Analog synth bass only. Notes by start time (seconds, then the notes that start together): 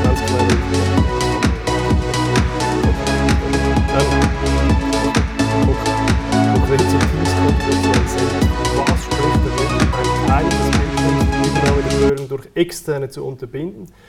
0.04 F#1
0.16 F#1
0.39 F#1
0.97 B1
1.21 B1
1.67 B1
2.14 B1
2.60 B1
2.83 C#2
3.07 C#2
3.53 C#2
3.76 C#2
3.88 C#2
4.11 C#2
4.69 A1
4.93 A1
5.39 A1
5.86 A1
6.32 A2
6.55 F#1
6.79 F#1
7.25 F#1
7.49 F#1
7.60 F#1
7.83 F#1
8.42 B1
8.65 B1
9.11 B1
9.58 B1
9.69 B1
9.81 B1
9.93 B1
10.04 B1
10.28 C#2
10.51 C#2
10.97 C#2
11.21 C#2
11.32 C#2
11.55 C#2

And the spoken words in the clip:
Wenn es clever aufgemacht wird, das machen Ja. wir ja nicht notabene. Okay, sehr schön. Dann, Achtung, konk konkret zur Teams-Konfiguration selbst. Was spricht dagegen, beim Teilen des Bildschirms die Übernahme der Steuerung durch Externe zu unterbinden,